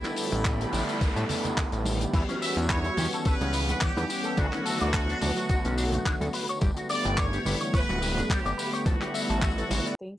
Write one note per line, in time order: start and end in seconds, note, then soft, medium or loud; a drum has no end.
0.00 0.69 D3 medium
0.00 0.70 G3 medium
0.00 0.70 A3 medium
0.00 0.70 B3 medium
0.00 0.17 E4 medium
0.00 0.70 E4 loud
0.00 2.11 A4 medium
0.00 2.11 D5 medium
0.00 2.11 G5 medium
0.00 2.11 B5 medium
0.00 noise sweep medium
0.04 clap soft
0.04 closed hi-hat soft
0.04 tambourine soft
0.04 muted conga medium
0.16 open hi-hat loud
0.16 tambourine medium
0.32 0.66 A1 loud
0.32 closed hi-hat medium
0.32 tambourine soft
0.32 muted conga medium
0.32 high conga medium
0.45 kick loud
0.45 clap loud
0.45 closed hi-hat medium
0.45 tambourine soft
0.61 closed hi-hat soft
0.61 tambourine soft
0.72 0.83 A1 medium
0.72 1.69 D3 medium
0.72 1.69 G3 medium
0.72 1.70 A3 medium
0.72 1.70 B3 medium
0.72 1.70 E4 medium
0.72 open hi-hat loud
0.72 tambourine medium
0.72 low conga medium
0.89 closed hi-hat medium
0.89 tambourine soft
1.01 kick loud
1.01 closed hi-hat medium
1.01 tambourine soft
1.16 1.25 A2 loud
1.16 closed hi-hat soft
1.16 tambourine soft
1.16 high conga medium
1.29 open hi-hat loud
1.29 tambourine medium
1.29 low conga medium
1.45 closed hi-hat medium
1.45 tambourine soft
1.45 low conga loud
1.57 kick loud
1.57 clap loud
1.57 closed hi-hat medium
1.57 tambourine soft
1.72 2.06 A1 loud
1.72 2.10 D3 medium
1.72 2.10 G3 medium
1.72 2.10 A3 medium
1.72 2.10 B3 medium
1.72 2.11 G4 medium
1.72 closed hi-hat soft
1.72 tambourine soft
1.85 open hi-hat medium
1.85 tambourine medium
1.85 high conga medium
2.01 closed hi-hat medium
2.01 tambourine soft
2.12 2.23 E2 loud
2.12 2.94 E3 medium
2.12 2.94 G3 medium
2.12 2.95 B3 medium
2.12 2.95 C#4 medium
2.12 2.21 E4 medium
2.12 2.95 F#4 loud
2.12 kick loud
2.12 closed hi-hat medium
2.12 crash loud
2.12 tambourine soft
2.12 high conga medium
2.29 2.38 C#4 medium
2.29 closed hi-hat soft
2.29 tambourine soft
2.29 muted conga medium
2.42 2.53 B4 medium
2.42 2.55 E5 loud
2.42 open hi-hat loud
2.42 tambourine medium
2.56 2.90 E2 loud
2.56 2.67 E5 medium
2.56 closed hi-hat medium
2.56 tambourine soft
2.56 muted conga medium
2.56 high conga medium
2.70 2.77 B4 medium
2.70 3.16 C#5 loud
2.70 kick loud
2.70 clap loud
2.70 closed hi-hat medium
2.70 tambourine soft
2.84 2.91 E4 medium
2.84 closed hi-hat soft
2.84 tambourine soft
2.97 3.07 E2 loud
2.97 4.34 E3 medium
2.97 4.34 G3 medium
2.97 4.35 B3 medium
2.97 4.35 C#4 medium
2.97 3.09 G4 medium
2.97 4.35 F#5 medium
2.97 open hi-hat loud
2.97 tambourine medium
2.97 high conga medium
2.97 low conga medium
3.13 3.23 A4 medium
3.13 closed hi-hat medium
3.13 tambourine soft
3.20 3.26 C#5 medium
3.25 3.38 C#2 soft
3.25 3.34 A4 medium
3.25 3.82 B4 loud
3.25 kick loud
3.25 closed hi-hat medium
3.25 tambourine soft
3.41 3.74 C#2 medium
3.41 3.51 C#4 medium
3.41 closed hi-hat soft
3.41 tambourine soft
3.41 high conga medium
3.53 3.58 E4 medium
3.53 open hi-hat loud
3.53 tambourine medium
3.69 3.76 B3 medium
3.69 closed hi-hat medium
3.69 tambourine soft
3.69 muted conga medium
3.69 low conga medium
3.81 3.89 E3 loud
3.81 4.38 G4 loud
3.81 kick loud
3.81 clap loud
3.81 closed hi-hat medium
3.81 tambourine soft
3.97 4.05 E2 medium
3.97 4.01 B4 medium
3.97 closed hi-hat medium
3.97 tambourine soft
3.97 muted conga medium
3.97 high conga medium
4.10 4.21 G4 medium
4.10 open hi-hat loud
4.10 tambourine medium
4.24 4.35 A4 medium
4.24 closed hi-hat medium
4.24 tambourine soft
4.36 4.48 D2 loud
4.36 5.18 D3 loud
4.36 5.18 F#3 medium
4.36 5.19 A3 medium
4.36 5.19 B3 medium
4.36 4.45 D4 medium
4.36 5.19 F#4 loud
4.36 6.06 F#4 loud
4.36 kick loud
4.36 closed hi-hat medium
4.36 tambourine soft
4.36 high conga medium
4.53 4.63 C#4 medium
4.53 clap soft
4.53 closed hi-hat soft
4.53 tambourine soft
4.53 muted conga medium
4.65 4.77 A4 medium
4.65 open hi-hat loud
4.65 tambourine medium
4.81 5.14 D2 loud
4.81 4.90 D5 medium
4.81 closed hi-hat medium
4.81 muted conga medium
4.81 high conga medium
4.94 5.01 A4 medium
4.94 kick loud
4.94 clap loud
4.94 closed hi-hat medium
4.94 tambourine soft
5.09 5.15 D4 medium
5.09 closed hi-hat soft
5.09 tambourine soft
5.20 5.32 D2 loud
5.20 6.32 D3 medium
5.20 6.32 F#3 medium
5.20 6.32 A3 medium
5.20 6.32 B3 medium
5.20 5.33 F#4 medium
5.20 6.33 F#4 medium
5.20 open hi-hat loud
5.20 tambourine medium
5.20 high conga loud
5.20 low conga medium
5.37 5.46 F#4 medium
5.37 closed hi-hat medium
5.37 tambourine soft
5.49 5.57 F#4 medium
5.49 kick loud
5.49 closed hi-hat medium
5.49 tambourine soft
5.65 5.99 B1 medium
5.65 5.75 C#4 medium
5.65 closed hi-hat medium
5.65 tambourine soft
5.65 high conga medium
5.78 5.82 D4 medium
5.78 open hi-hat loud
5.78 tambourine medium
5.92 6.00 A3 medium
5.92 closed hi-hat medium
5.92 tambourine soft
5.92 low conga loud
6.06 6.13 D3 loud
6.06 kick loud
6.06 clap loud
6.06 closed hi-hat medium
6.06 tambourine soft
6.20 6.29 D2 medium
6.20 6.25 A4 medium
6.20 closed hi-hat soft
6.20 tambourine soft
6.20 high conga medium
6.33 6.45 B4 medium
6.33 open hi-hat loud
6.33 tambourine medium
6.48 6.59 C#5 medium
6.48 closed hi-hat medium
6.48 tambourine soft
6.61 6.72 G1 loud
6.61 7.42 D3 loud
6.61 7.43 G3 medium
6.61 7.43 A3 medium
6.61 7.43 B3 medium
6.61 6.70 G4 medium
6.61 kick loud
6.61 closed hi-hat medium
6.61 tambourine soft
6.61 high conga loud
6.77 6.87 F#4 medium
6.77 closed hi-hat soft
6.77 tambourine soft
6.77 muted conga medium
6.89 7.16 D5 loud
6.89 7.01 D5 medium
6.89 open hi-hat loud
6.89 tambourine medium
7.05 7.39 G1 loud
7.05 7.15 G5 medium
7.05 closed hi-hat medium
7.05 tambourine soft
7.05 muted conga medium
7.05 high conga medium
7.17 7.74 C#5 loud
7.17 7.26 D5 medium
7.17 kick loud
7.17 clap loud
7.17 closed hi-hat medium
7.17 tambourine soft
7.33 7.40 G4 medium
7.33 closed hi-hat soft
7.33 tambourine soft
7.45 7.56 G1 medium
7.45 8.83 D3 medium
7.45 8.83 G3 medium
7.45 8.83 A3 medium
7.45 8.83 B3 medium
7.45 7.58 B4 medium
7.45 open hi-hat loud
7.45 tambourine medium
7.45 high conga medium
7.45 low conga medium
7.61 7.71 C#5 medium
7.61 closed hi-hat medium
7.61 tambourine soft
7.74 7.86 D1 soft
7.74 8.26 B4 loud
7.74 7.82 C#5 medium
7.74 kick loud
7.74 closed hi-hat medium
7.74 tambourine soft
7.89 8.23 D1 medium
7.89 7.99 F#4 medium
7.89 closed hi-hat soft
7.89 tambourine soft
7.89 high conga medium
8.02 8.07 G4 medium
8.02 open hi-hat loud
8.02 tambourine medium
8.17 8.24 D4 medium
8.17 closed hi-hat medium
8.17 tambourine soft
8.17 muted conga medium
8.17 low conga loud
8.30 8.38 G3 loud
8.30 8.82 G4 loud
8.30 kick loud
8.30 clap loud
8.30 closed hi-hat medium
8.30 tambourine soft
8.45 8.54 G1 medium
8.45 8.49 D5 medium
8.45 closed hi-hat soft
8.45 tambourine soft
8.45 muted conga medium
8.45 high conga medium
8.58 8.70 B4 medium
8.58 open hi-hat loud
8.58 tambourine medium
8.73 8.83 C#5 medium
8.73 closed hi-hat medium
8.73 tambourine soft
8.85 8.96 A1 loud
8.85 9.67 D3 loud
8.85 9.67 G3 medium
8.85 9.67 A3 medium
8.85 9.68 B3 medium
8.85 9.68 E4 loud
8.85 9.95 F#4 medium
8.85 8.94 A4 medium
8.85 kick loud
8.85 closed hi-hat medium
8.85 tambourine soft
8.85 high conga loud
9.01 9.11 G4 medium
9.01 clap soft
9.01 closed hi-hat soft
9.01 tambourine soft
9.01 muted conga soft
9.14 9.26 E5 medium
9.14 open hi-hat loud
9.14 tambourine medium
9.30 9.63 A1 loud
9.30 9.39 A5 medium
9.30 closed hi-hat medium
9.30 tambourine soft
9.30 muted conga soft
9.30 high conga medium
9.42 9.50 E5 medium
9.42 kick loud
9.42 clap loud
9.42 closed hi-hat medium
9.42 tambourine soft
9.58 9.64 A4 medium
9.58 closed hi-hat soft
9.58 tambourine soft
9.69 9.80 A1 loud
9.69 9.95 D3 medium
9.69 9.95 G3 medium
9.69 9.95 A3 medium
9.69 9.95 B3 medium
9.69 9.95 E4 medium
9.69 9.82 C#5 medium
9.69 open hi-hat loud
9.69 tambourine medium
9.69 high conga medium
9.69 low conga medium
9.86 9.95 D5 medium
9.86 closed hi-hat medium
9.86 tambourine soft